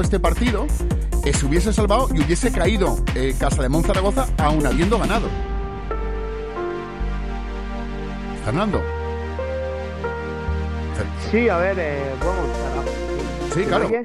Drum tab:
HH |xxoxxxoxxxoxoxox|xxoxxxoxxxoxxxox|xxoxxxoxxxoxoxox|----------------|
CP |---xx-------x---|----xx------x---|---xx-------x---|----------------|
SD |----------------|----------------|--------oo-ooooo|----------------|
BD |o---o---o---o---|o---o---o---o---|o---o---o---o---|----------------|

HH |----------------|----------------|----------------|----------------|
CP |----------------|----------------|----------------|----------------|
SD |----------------|----------------|----------------|----------------|
BD |----------------|----------------|----------------|----------------|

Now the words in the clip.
este partido, eh, se hubiese salvado y hubiese caído eh, Casa de Monzaragoza aún habiendo ganado. Fernando. Sí, a ver, eh, bueno, sí. Sí, claro.